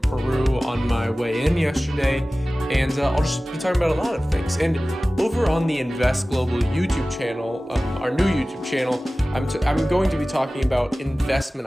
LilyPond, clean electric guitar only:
\new Staff \with { instrumentName = "Clean electric guitar" } { \time 4/4 \key g \lydian \tempo 4 = 105 r16 <d' fis' b'>16 <d' fis' cis''>16 r8 <d' fis' b'>16 r8. <d' fis' b'>16 <d' fis' cis''>16 r8 <d' fis' b'>16 <a d' fis'>16 r16 | r16 <a d' fis'>16 <a d' a'>16 r8 <a d' fis'>16 r8 <a d' fis'>16 r8 <a d' fis'>16 r8 <g cis' fis'>16 <g cis' fis'>16 | r16 <g cis' fis'>16 <g cis' g'>16 r8 <g cis' fis'>16 r8. <g cis' fis'>16 <g cis' g'>16 r8 <g cis' fis'>16 <a e' fis'>16 r16 | <a e' fis'>8 r4 <a e' fis'>8 r16 <a e' fis'>8 r4 r16 |
<b d' fis'>16 r8 <b d' g'>16 r8 <b d' fis'>16 r8 <b d' fis'>16 r4 <a d' fis'>16 r16 | }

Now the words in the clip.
Peru on my way in yesterday, and uh, I'll just be talking about a lot of things. And over on the Invest Global YouTube channel, um, our new YouTube channel, I'm, t- I'm going to be talking about investment